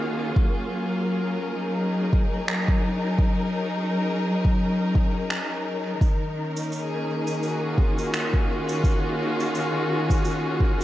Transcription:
Already playing: string section D#3 A#3 C#4 F4 F#4 G#4
0.36 string section F#3, kick
0.83 string section A#4
1.56 string section D#4
2.13 kick
2.48 finger snap
2.68 kick
3.18 kick
4.45 kick
4.95 kick
5.30 finger snap
6.00 string section D#3, kick, cabasa
6.37 string section C#4
6.49 string section A#3
6.57 cabasa
6.72 cabasa
6.80 string section G#4
7.27 cabasa
7.43 string section F#4, cabasa
7.54 string section F4
7.78 kick
7.98 cabasa
8.14 finger snap, cabasa
8.34 kick
8.69 cabasa
8.84 kick, cabasa
9.40 cabasa
9.55 cabasa
10.10 kick, cabasa
10.25 cabasa
10.60 kick

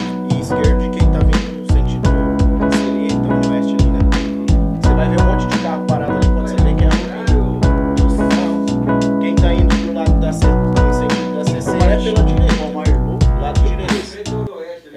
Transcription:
Already playing: tine electric piano F#3 B3 D#4 B4
0.30 grand piano F#1, closed hi-hat
0.49 tine electric piano F#3 B3 D#4 B4
0.64 kick, closed hi-hat
1.00 grand piano G#1, kick, closed hi-hat
1.21 kick
1.34 snare, clap, closed hi-hat
1.69 grand piano B1, kick, closed hi-hat
2.03 grand piano C#2, tine electric piano G#3 C#4 E4 B4, kick, closed hi-hat
2.39 kick, closed hi-hat
2.60 tine electric piano G#3 C#4 E4 B4
2.73 snare, clap, closed hi-hat
3.09 grand piano B1, closed hi-hat
3.28 tine electric piano G#3 C#4 E4 B4
3.43 closed hi-hat
3.79 grand piano C#2, kick, closed hi-hat
4.00 kick
4.13 snare, clap, closed hi-hat
4.48 grand piano A1, kick, closed hi-hat
4.83 grand piano B1, tine electric piano F#3 B3 D#4 B4, kick, closed hi-hat
5.17 tine electric piano F#3 B3 D#4 B4, kick, closed hi-hat
5.53 snare, clap, closed hi-hat
5.88 grand piano F#1, closed hi-hat
6.07 tine electric piano F#3 B3 D#4 B4
6.22 kick, closed hi-hat
6.58 grand piano G#1, kick, closed hi-hat
6.79 kick
6.92 snare, clap, closed hi-hat
7.27 grand piano B1, kick, closed hi-hat
7.61 grand piano C#2, tine electric piano G#3 C#4 E4 B4, kick, closed hi-hat
7.97 kick, closed hi-hat
8.18 tine electric piano G#3 C#4 E4 B4
8.32 snare, clap, closed hi-hat
8.68 grand piano B1, closed hi-hat
8.86 tine electric piano G#3 C#4 E4 B4
9.01 closed hi-hat
9.37 grand piano C#2, kick, closed hi-hat
9.58 kick
9.71 snare, clap, closed hi-hat
10.06 grand piano A1, kick, closed hi-hat
10.42 grand piano B1, tine electric piano F#3 B3 D#4 B4, kick, closed hi-hat
10.75 tine electric piano F#3 B3 D#4 B4, kick, closed hi-hat
11.11 snare, clap, closed hi-hat
11.47 grand piano F#1, closed hi-hat
11.66 tine electric piano F#3 B3 D#4 B4
11.80 kick, closed hi-hat
12.16 grand piano G#1, kick, closed hi-hat
12.37 kick
12.50 snare, clap, closed hi-hat
12.85 grand piano B1, kick, closed hi-hat
13.21 grand piano C#2, kick, closed hi-hat
13.55 kick, closed hi-hat
13.90 snare, clap, closed hi-hat, tambourine
14.26 grand piano B1, closed hi-hat

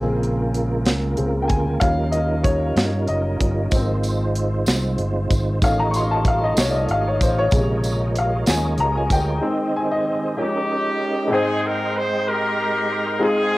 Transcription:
Already playing: fingered electric bass A#1, upright piano C#3 G#3 C4 G#4, tonewheel organ C#3 G#3 A#3 F4 A#4
0.23 closed hi-hat
0.55 closed hi-hat
0.86 fingered electric bass C#2, snare, closed hi-hat
1.17 fingered electric bass C#2, upright piano C#3 G#3 C4, closed hi-hat
1.42 upright piano G5
1.48 fingered electric bass D2, upright piano G#5, kick, closed hi-hat
1.80 fingered electric bass D#2, upright piano F3 G3 C#4 F5, tonewheel organ G3 C#4 D#4 F4, kick, closed hi-hat
2.12 upright piano D#5, closed hi-hat
2.44 upright piano C#5, kick, closed hi-hat
2.76 fingered electric bass G2, snare, closed hi-hat
3.07 fingered electric bass F#1, upright piano D#5, closed hi-hat
3.40 fingered electric bass G1, upright piano F3 G3 C#4, kick, closed hi-hat
3.71 fingered electric bass G#1, upright piano F3 A#3 C4, tonewheel organ G#3 C4 C5, kick, closed hi-hat, tambourine
4.03 closed hi-hat, tambourine
4.35 closed hi-hat
4.66 fingered electric bass C2, snare, closed hi-hat, tambourine
4.98 fingered electric bass G1, closed hi-hat
5.30 fingered electric bass G#1, kick, closed hi-hat, tambourine
5.61 fingered electric bass A1, upright piano D#3 A3 C#4 F5, tonewheel organ A3 F4 C#5 D#5, kick, closed hi-hat, tambourine
5.79 upright piano A#5
5.91 upright piano C#6, closed hi-hat, tambourine
5.96 upright piano C6
6.11 upright piano A5
6.25 upright piano F5, kick, closed hi-hat
6.44 upright piano D#5
6.57 fingered electric bass C2, upright piano C#5, snare, closed hi-hat, tambourine
6.69 upright piano D5
6.75 upright piano D#5
6.88 fingered electric bass G#1, upright piano F5, closed hi-hat
7.07 upright piano C#5
7.21 fingered electric bass A1, upright piano C5, kick, closed hi-hat, tambourine
7.38 upright piano C#5
7.51 fingered electric bass A#1, upright piano C3 C#3 G#3, tonewheel organ G#3 A#4, kick, closed hi-hat, tambourine
7.84 closed hi-hat, tambourine
8.16 upright piano F5, closed hi-hat
8.46 fingered electric bass D#2, upright piano F3 G#3 C#4 G#5, tonewheel organ G#3 D#5, snare, closed hi-hat, tambourine
8.78 fingered electric bass C#2, upright piano A#5, closed hi-hat
8.97 upright piano G#5
9.10 fingered electric bass D2, upright piano G5, kick, closed hi-hat, tambourine
9.41 upright piano D#3 G#3 C4, tonewheel organ D#3 C4 D#4 C5
9.76 upright piano G#5
9.92 upright piano D#5
10.37 upright piano F3 G#3 C#4, horn section A#3 C#4 G4, tonewheel organ C#4 D#4 A#4
11.28 upright piano G#2 G#3 C4 D#4, tonewheel organ G#3
11.32 horn section C4 D#4 G#4, upright piano C5 G5, tonewheel organ D#5 G5 C6
11.65 horn section A#4
11.97 horn section C5
12.27 horn section D#4 G4 A#4
13.19 upright piano G#3 C4 D#4 F4 G#4, tonewheel organ F5
13.23 horn section C4 D#4 G#4

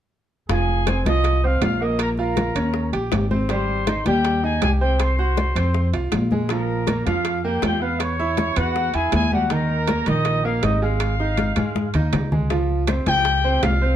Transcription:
0.49 upright bass F1, grand piano F3 F4, trumpet section G#4 G#5, high bongo, high conga, high timbale
0.69 high conga
0.87 grand piano C4 C5, high bongo, high conga, high timbale, low timbale
1.05 upright bass C2, grand piano F3 F4, trumpet section D#5 D#6, high conga, high timbale
1.24 high bongo, high conga, high timbale
1.44 grand piano C4 C5, trumpet section F5, high conga
1.61 upright bass A#1, grand piano F4 F5, trumpet section F5, high bongo, low bongo, high conga, high timbale, low timbale
1.81 grand piano A#3 A#4, trumpet section D#5 D#6, high conga
1.99 trumpet section A#4 A#5, high bongo, high conga, high timbale
2.17 grand piano F4 F5, trumpet section A#4 A#5, high bongo, high conga
2.37 high bongo, high conga, high timbale, low timbale
2.55 upright bass D#2, grand piano C#4 C#5, high bongo, high conga, high timbale
2.74 high bongo, high conga
2.93 upright bass A#1, grand piano G4 G5, high conga, high timbale
3.12 upright bass G#1, high bongo, low bongo, high conga, high timbale, low timbale
3.31 grand piano C4 C5, high bongo, high conga
3.49 grand piano G3 G4, trumpet section C5 C6, high bongo, high conga, high timbale
3.68 high conga
3.87 grand piano D#4 D#5, high bongo, high conga, high timbale, low timbale
4.06 upright bass D#2, grand piano G3 G4, trumpet section G4 G5, high conga, high timbale
4.25 high bongo, high conga, high timbale
4.43 grand piano D#4 D#5, trumpet section G#4 G#5, high conga
4.62 upright bass C2, grand piano G4 G5, trumpet section G#4 G#5, high bongo, low bongo, high conga, high timbale, low timbale
4.81 grand piano C4 C5, trumpet section G4 G5, high conga
5.00 trumpet section C5 C6, high bongo, high conga, high timbale
5.19 grand piano F#4 F#5, trumpet section C5 C6, high bongo, high conga
5.37 high bongo, high conga, high timbale, low timbale
5.56 upright bass F2, grand piano C4 C5, high bongo, high conga, high timbale
5.75 high bongo, high conga
5.93 upright bass C2, grand piano F4 F5, high conga, high timbale
6.12 upright bass A#1, high bongo, low bongo, high conga, high timbale, low timbale
6.31 grand piano G#3 G#4, high bongo, high conga
6.49 grand piano F3 F4, trumpet section A#4 A#5, high bongo, high conga, high timbale
6.70 high conga
6.87 grand piano A#3 A#4, high bongo, high conga, high timbale, low timbale
7.06 upright bass F2, grand piano F3 F4, trumpet section F5, high conga, high timbale
7.25 high bongo, high conga, high timbale
7.44 grand piano A#3 A#4, trumpet section G4 G5, high conga
7.62 upright bass E2, grand piano F4 F5, trumpet section G4 G5, high bongo, low bongo, high conga, high timbale, low timbale
7.81 grand piano B3 B4, trumpet section F5, high conga
8.00 trumpet section C#5 C#6, high bongo, high conga, high timbale
8.19 grand piano E4 E5, high bongo, high conga
8.37 high bongo, high conga, high timbale, low timbale
8.56 upright bass E2, grand piano B3 B4, trumpet section F#4 F#5, high bongo, high conga, high timbale
8.76 high bongo, high conga
8.94 upright bass E2, grand piano E4 E5, trumpet section G#4 G#5, high conga, high timbale
9.12 upright bass D#2, trumpet section G#4 G#5, high bongo, low bongo, high conga, high timbale, low timbale
9.32 grand piano G3 G4, trumpet section F#4 F#5, high bongo, high conga
9.50 grand piano D#3 D#4, trumpet section A#4 A#5, high bongo, high conga, high timbale
9.70 high conga
9.87 grand piano A#3 A#4, high bongo, high conga, high timbale, low timbale
10.06 upright bass A#1, grand piano D#3 D#4, trumpet section D#5 D#6, high conga, high timbale
10.25 high bongo, high conga, high timbale
10.43 grand piano A#3 A#4, trumpet section F5, high conga
10.62 upright bass G#1, grand piano D#4 D#5, trumpet section D#5 D#6, high bongo, low bongo, high conga, high timbale, low timbale
10.81 grand piano G#3 G#4, trumpet section F5, high conga
11.00 high bongo, high conga, high timbale
11.19 grand piano D#4 D#5, high bongo, high conga
11.37 high bongo, high conga, high timbale, low timbale
11.56 upright bass G#2, grand piano G#3 G#4, high bongo, high conga, high timbale
11.75 high bongo, high conga
11.94 upright bass D#2, grand piano D#4 D#5, low conga, high timbale
12.13 upright bass C#2, high bongo, low bongo, low conga, high timbale, low timbale
12.32 grand piano G#3 G#4, high bongo, low conga
12.50 grand piano F3 F4, high bongo, high conga, high timbale
12.70 high conga
12.87 grand piano C4 C5, high bongo, high conga, high timbale, low timbale, claves
13.06 upright bass C#2, grand piano F3 F4, trumpet section G4 G5, high conga, high timbale
13.25 high bongo, high conga, high timbale
13.44 grand piano C4 C5, high conga
13.63 upright bass C2, grand piano F4 F5, trumpet section F5, high bongo, low bongo, high conga, high timbale, low timbale, claves
13.81 grand piano C4 C5, high conga

